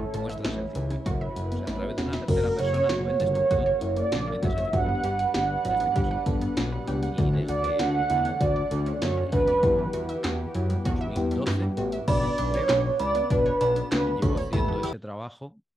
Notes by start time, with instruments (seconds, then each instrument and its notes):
Already playing: analog synth pad A3 C#4 E4, analog polysynth A4
0.14 analog synth bass A1, synth arpeggio sound A4, closed hi-hat
0.29 synth arpeggio sound E5, closed hi-hat
0.44 analog synth bass A1, synth arpeggio sound A4, snare, closed hi-hat
0.75 analog synth bass C#2, synth arpeggio sound E3, closed hi-hat
0.90 synth arpeggio sound C#4, closed hi-hat
1.06 analog synth bass F#1, analog synth pad F#3 B4, synth arpeggio sound F#4, kick, closed hi-hat
1.21 synth arpeggio sound E5
1.36 analog synth bass F#1, closed hi-hat
1.52 synth arpeggio sound B3, closed hi-hat
1.67 analog synth bass A1, synth arpeggio sound E3, snare, closed hi-hat
1.82 synth arpeggio sound B3
1.98 analog synth bass E1, synth arpeggio sound F#4, snare, closed hi-hat
2.13 synth arpeggio sound E5, snare, closed hi-hat
2.28 analog synth bass F#1, analog synth pad C#3 A#3 F#4, synth arpeggio sound C#3, fm electric piano A#3 C#4 F#4, analog polysynth A#4, kick, closed hi-hat, crash
2.44 synth arpeggio sound A#3
2.59 analog synth bass F#1, synth arpeggio sound F#4, analog polysynth C#5, closed hi-hat
2.74 synth arpeggio sound C#5, closed hi-hat
2.89 analog synth bass F#1, synth arpeggio sound F#4, snare, closed hi-hat
3.20 analog synth bass G1, synth arpeggio sound C#3, analog polysynth C#5, closed hi-hat
3.35 synth arpeggio sound A#3, closed hi-hat
3.51 analog synth bass F#1, synth arpeggio sound F#4, kick, closed hi-hat
3.66 synth arpeggio sound C#5
3.81 analog synth bass F#1, fm electric piano A#3 C#4 E4, closed hi-hat
3.97 synth arpeggio sound A#3, analog polysynth D5, closed hi-hat
4.12 analog synth bass A#1, synth arpeggio sound C#3, snare, closed hi-hat
4.27 synth arpeggio sound A#3
4.42 analog synth bass F#1, fm electric piano A#3 C#4 F#4, synth arpeggio sound F#4, analog polysynth E5, kick, closed hi-hat
4.58 synth arpeggio sound C#5, closed hi-hat
4.73 analog synth bass G1, synth arpeggio sound F#3, analog synth pad G3 D4 B4 F#5, fm electric piano B3 D4 G4, analog polysynth F#5, kick, closed hi-hat
4.88 synth arpeggio sound B3
5.04 analog synth bass G1, synth arpeggio sound G4, closed hi-hat
5.19 synth arpeggio sound F#5, closed hi-hat
5.34 analog synth bass G1, synth arpeggio sound G4, analog polysynth F#5, snare, closed hi-hat
5.65 analog synth bass A1, synth arpeggio sound F#3, closed hi-hat
5.80 synth arpeggio sound B3, closed hi-hat
5.96 analog synth bass G1, synth arpeggio sound G4, kick, closed hi-hat
6.11 synth arpeggio sound F#5
6.26 analog synth bass G1, fm electric piano B3 D4 A4, kick, closed hi-hat
6.41 synth arpeggio sound B3, closed hi-hat
6.57 analog synth bass B1, synth arpeggio sound F#3, snare, closed hi-hat
6.72 synth arpeggio sound B3
6.87 analog synth bass C#2, fm electric piano B3 D4 G4, synth arpeggio sound G4, closed hi-hat
7.03 synth arpeggio sound F#5, closed hi-hat
7.18 analog synth bass D2, synth arpeggio sound D3, analog synth pad D3 A3 D4, fm electric piano A3 D4 F#4, kick, closed hi-hat
7.33 synth arpeggio sound C#4
7.48 analog synth bass D2, synth arpeggio sound F#4, analog polysynth D5, closed hi-hat
7.64 synth arpeggio sound D5, closed hi-hat
7.79 analog synth bass D2, synth arpeggio sound F#4, analog polysynth F#5, snare, closed hi-hat
8.10 analog synth bass E2, synth arpeggio sound D3, closed hi-hat
8.25 synth arpeggio sound C#4, closed hi-hat
8.40 analog synth bass D2, synth arpeggio sound F#4, analog polysynth D5, kick, closed hi-hat
8.56 synth arpeggio sound D5
8.71 analog synth bass D2, fm electric piano A3 D4 A4, closed hi-hat
8.86 synth arpeggio sound C#4, closed hi-hat
9.02 analog synth bass F#2, synth arpeggio sound D3, analog polysynth C#5, snare, closed hi-hat
9.17 synth arpeggio sound C#4
9.32 analog synth bass D2, fm electric piano A3 D4 A4, synth arpeggio sound F#4, analog polysynth B4, kick, closed hi-hat
9.47 synth arpeggio sound D5, closed hi-hat
9.63 analog synth bass E2, synth arpeggio sound E3, analog synth pad E3 B3 G4, fm electric piano B3 E4 G4, kick, closed hi-hat
9.78 synth arpeggio sound G3
9.93 analog synth bass E2, synth arpeggio sound F#4, closed hi-hat
10.09 synth arpeggio sound E5, closed hi-hat
10.24 analog synth bass E2, synth arpeggio sound F#4, snare, clap, closed hi-hat
10.55 analog synth bass F#2, synth arpeggio sound E3, closed hi-hat
10.70 synth arpeggio sound G3, closed hi-hat
10.85 analog synth bass E2, synth arpeggio sound F#4, kick, closed hi-hat
11.01 synth arpeggio sound E5
11.16 analog synth bass E2, fm electric piano B3 E4 G4, closed hi-hat
11.31 synth arpeggio sound G3, closed hi-hat
11.47 analog synth bass G2, synth arpeggio sound E3, snare, clap, closed hi-hat
11.62 synth arpeggio sound G3
11.77 analog synth bass A1, fm electric piano B3 E4 G4, synth arpeggio sound F#4, closed hi-hat
11.92 synth arpeggio sound E5, closed hi-hat
12.08 analog synth bass B1, synth arpeggio sound C#3, analog synth pad B3 D4, fm electric piano D4 F#4 B4, analog polysynth D5, synth bell B5, kick, closed hi-hat, crash
12.23 synth arpeggio sound B3
12.38 analog synth bass B1, synth arpeggio sound D4, synth bell D6, closed hi-hat
12.54 synth arpeggio sound C#5, analog polysynth C#5, closed hi-hat
12.69 analog synth bass B1, synth arpeggio sound D4, snare, clap, closed hi-hat
12.99 analog synth bass C#2, synth arpeggio sound C#3, analog polysynth D5, synth bell B5, closed hi-hat
13.15 synth arpeggio sound B3, closed hi-hat
13.30 analog synth bass B1, synth arpeggio sound D4, analog polysynth B4, kick, closed hi-hat
13.46 synth arpeggio sound C#5
13.61 analog synth bass B1, synth arpeggio sound D4, fm electric piano D4 F#4 B4, synth bell B5, closed hi-hat
13.76 synth arpeggio sound B3, closed hi-hat
13.92 analog synth bass D2, synth arpeggio sound C#3, analog polysynth B4, snare, clap, closed hi-hat
14.07 synth arpeggio sound B3
14.22 analog synth bass D2, fm electric piano D4 F#4 C#5, synth arpeggio sound D4, analog polysynth A4, synth bell C#6, kick, closed hi-hat
14.37 synth arpeggio sound C#5, closed hi-hat
14.53 analog synth bass E2, analog synth pad E3 E4 G4 B4, synth arpeggio sound E3, fm electric piano E4 G4 B4, analog polysynth A4, synth bell B5, kick, closed hi-hat
14.68 synth arpeggio sound B3
14.83 analog synth bass E2, synth arpeggio sound G4, synth bell E6, closed hi-hat